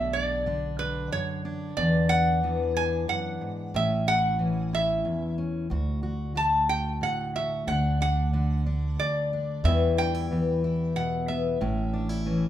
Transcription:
Already playing: B1 B2 D3 D4 E5
0.13 D4 D5
0.46 D3 D4
0.79 D4 B4
1.11 F#2 C#5
1.45 D4
1.77 E2 B3 D5
2.09 D4 F#5
2.43 E3 B3
2.76 D4 G#5
3.08 F#2 F#5
3.41 G#2
3.74 A1 A2 C#4 E5
4.07 E4 F#5
4.39 E3 C#4
4.73 E4 E5
5.05 E2
5.38 C#4
5.70 D2 F#4
6.03 F#4
6.35 D3 F#4 A5
6.69 G5
7.01 A2 F#5
7.35 F#4 E5
7.67 D2 D4 F#5
8.01 D4 F#5
8.33 D3 D4
8.66 D4
8.99 D2 D5
9.33 D4
9.64 E2 E3 G3 B3 E4 E5
9.97 D4 G5
10.15 E4
10.31 E3 B3
10.64 E4
10.96 B2 F#5
11.28 B3 E5
11.61 A1 A2 C#4
11.93 D4
12.09 E4
12.26 E3 C#4

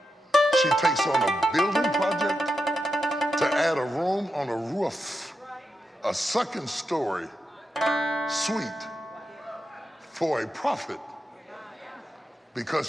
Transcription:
Already playing: C5
0.34 D5
0.53 C5
0.71 A4
0.85 A4
0.99 G4
1.14 A4
1.21 A4
1.27 G4
1.43 A4
1.59 G4
1.75 D4
1.84 D4
1.94 D4
2.02 D4
2.11 D4
2.21 D4
2.29 D4
2.40 D4
2.48 D4
2.58 D4
2.67 D4
2.76 D4
2.85 D4
2.93 D4
3.03 D4
3.11 D4
3.21 D4
3.33 D4
3.41 D4
3.52 D4
7.76 D3
7.81 A3
7.86 D4

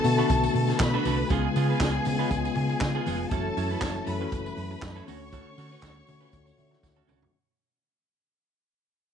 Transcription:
Already playing: D3 A3 B3 F#4 A4 A5
0.04 B2 D3 A3 B3 F#4, muted clean electric guitar stroke, open hi-hat, tambourine
0.17 D3 A3 B3 D4 F#4 B4, tambourine
0.30 B1, muted clean electric guitar stroke, kick, closed hi-hat, tambourine, muted conga
0.43 muted clean electric guitar stroke, tambourine
0.54 B2, open hi-hat, muted conga
0.67 muted clean electric guitar stroke, snare, tambourine
0.80 B2 B4 B5, muted clean electric guitar stroke, kick, snare, clap, closed hi-hat, tambourine, high conga
0.94 D4 F#4 A4
1.05 C2 D4 F#4 A4, open hi-hat, tambourine, high conga
1.19 muted clean electric guitar stroke
1.29 C#2 C#3 G#3 B3 F4 G#4 G#5, kick, closed hi-hat, tambourine, muted conga
1.56 C#3 B3 F4 G#4, open hi-hat, tambourine
1.70 B3 F4 B4
1.80 C#2 B3 F4 G#4, kick, snare, clap, closed hi-hat, tambourine, high conga
1.95 muted clean electric guitar stroke
2.05 C#3 G#3 B3 C#4, muted clean electric guitar stroke, open hi-hat, tambourine, low conga
2.19 C#3 G#3 B3 F4 B4, tambourine
2.31 C#2, kick, closed hi-hat, tambourine, muted conga
2.45 muted clean electric guitar stroke, tambourine
2.55 C#3, open hi-hat, muted conga, low conga
2.69 muted clean electric guitar stroke, tambourine
2.81 C#3, muted clean electric guitar stroke, kick, snare, clap, closed hi-hat, tambourine, high conga
2.95 B3 F4 G#4
3.06 F1 B3 F4 G#4, open hi-hat, tambourine, high conga
3.21 muted clean electric guitar stroke
3.31 F#1 E3 F#3 A3 C#4 E4 F#4 A4 A5, kick, closed hi-hat, tambourine, muted conga
3.57 F#2 C#4 E4 A4, open hi-hat, tambourine
3.70 C#4 E4 B4, tambourine
3.81 F#1 C#4 E4 A4, kick, snare, clap, closed hi-hat, tambourine, high conga
3.96 muted clean electric guitar stroke
4.06 F#2 E3 A3 C#4 A4 B4 B5, muted clean electric guitar stroke, open hi-hat, tambourine
4.19 E3 A3 C#4 E4 F#4 B4
4.32 F#1, muted clean electric guitar stroke, kick, closed hi-hat, tambourine, muted conga
4.46 muted clean electric guitar stroke, tambourine
4.57 F#2, open hi-hat, muted conga
4.71 muted clean electric guitar stroke, tambourine
4.82 F#2, muted clean electric guitar stroke, kick, snare, clap, tambourine, high conga
4.96 C#4 E4 A4, tambourine
5.07 D2 D3 A3 C#4 F#4 A4 C#5 C#6, open hi-hat, tambourine, high conga
5.21 muted clean electric guitar stroke
5.32 C#4 F#4 A4, kick, closed hi-hat, tambourine, muted conga
5.57 D3 C#4 F#4 A4, open hi-hat, tambourine, muted conga
5.70 C#4 F#4 B4, tambourine
5.81 D2 C#4 F#4 A4, kick, snare, clap, closed hi-hat, tambourine, high conga
5.97 muted clean electric guitar stroke
6.07 D3 A3 C#4 F#4 C#5, muted clean electric guitar stroke, open hi-hat, tambourine, low conga
6.21 D3 A3 C#4 F4 F#4 B4, tambourine
6.28 F#4
6.32 D2 D5, kick, closed hi-hat, tambourine, muted conga
6.46 muted clean electric guitar stroke, tambourine
6.58 D3 E5, open hi-hat, muted conga, low conga
6.71 muted clean electric guitar stroke, snare
6.83 D2 F#5, muted clean electric guitar stroke, kick, snare, tambourine, high conga
6.96 C#4 F#4 A4, tambourine
7.07 C#2 C#4 F#4 A4 F#5, mid tom, tambourine, high conga
7.21 muted clean electric guitar stroke, floor tom

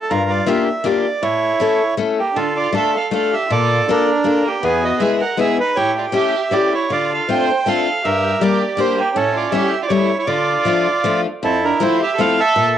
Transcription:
Already playing: A4
0.10 G2 F4 A#4
0.30 D5
0.46 A#3 D4 F4 G4 E5
0.84 A#3 D4 F4 G4 D5
1.22 A2 E4 C#5
1.60 A3 C#4 E4 A4
1.97 A3 C#4 E4 A4
2.18 A#3 G4
2.34 D3 D4 F4 A4
2.57 F4 D5
2.72 A3 D4 F4 A4 E5
2.96 A4 F5
3.11 A3 D4 F4 A4 F5
3.33 G4 E5
3.49 A#2 F4 A4 D5
3.88 A#3 D4 F4 A4 A#4
4.24 A#3 D4 F4 A4
4.45 A#3 G4
4.61 E2 B3 G#4
4.83 F#4 D#5
4.99 G#3 B3 E4 G#4 E5
5.20 A#4 F#5
5.37 G#3 B3 E4 G#4 E5
5.60 D#4 B4
5.76 A2 E4 G4 C#5
5.98 F4 D5
6.12 A3 C#4 E4 G4 E5
6.51 A3 C#4 E4 G4 D5
6.73 E4 C#5
6.90 D3 F4 D5
7.12 A4 F5
7.29 A3 C4 D4 F4 C5 G5
7.66 A3 C4 D4 F4 A4 F5
8.04 G2 G4 A#4 E5
8.41 G3 A#3 D4 G4 D5
8.77 G3 A#3 D4 G4 C5
8.98 A#3 G4
9.15 A2 C#4 A4
9.35 F4 D5
9.52 G3 A3 C#4 E4 G4 E5
9.82 F4 D5
9.88 G3 A3 C#4 E4 C#5
10.18 E4 C#5
10.27 D3 F4 D5
10.65 F3 A3 D4 F4
11.04 F3 A3 D4 F4
11.43 F2 C4 E4 A4
11.63 D4 A#4
11.80 F3 A3 C4 E4 C5
12.01 G4 E5
12.16 F3 A3 C4 A4 F5
12.21 E4
12.38 A4 E5
12.56 A#2

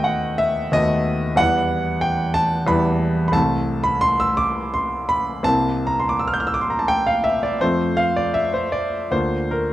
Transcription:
Already playing: D#2 A3 B3 F#4 D#5 G5
0.04 F#5
0.38 E5
0.72 D#2 A3 B3 F#4 D#5
1.36 E2 G3 B3 E4 F#5
2.01 G5
2.34 A5
2.67 E2 G3 B3 E4 B5
3.28 B5
3.32 C2 A3 C4 E4 A5
3.84 B5
4.01 C6
4.20 E6
4.37 D6
4.74 C6
5.09 B5
5.43 C2 A#3 C4 E4 A5
5.87 A#5
5.99 C6
6.09 D6
6.19 E6
6.28 F6
6.34 G6
6.40 F6
6.47 E6
6.54 D6
6.61 C6
6.70 A#5
6.79 A5
6.88 G5
7.07 F5
7.24 E5
7.43 D5
7.60 F2 A3 C4 F4 C5
7.97 F5
8.16 D5
8.34 E5
8.54 C5
8.72 D5
9.11 D2 A#3 D4 F4 C5
9.51 A#4

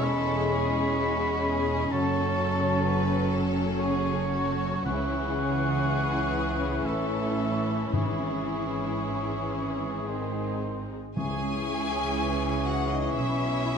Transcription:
Already playing: E1 E2 G#3 C#4 E4 G#4 C#6
0.02 A4 B5
0.52 G#4
1.00 F#4
1.46 G#4
1.92 F#1 F#2 F#3 C#4 A4 A5 C#6
2.85 B4
3.32 A4
3.79 F#3 G#4 C#5 C#6
4.30 F#4
4.86 C#2 C#3 E3 C#4 E4 G#4 F#5 C#6
5.38 G#4
6.85 A1 A2 E3 A4 E5 C#6
7.93 G#1 G#2 E3 E4 G#4 C#6
10.07 D#3 G#3 C4 D#4 C6
11.16 C#2 C#3 E3 C#4 E4 G#4 G#5 C#6
12.66 F#4 F#5
12.90 D#4 D#5
13.15 B1 B2 C#4 E4 E5

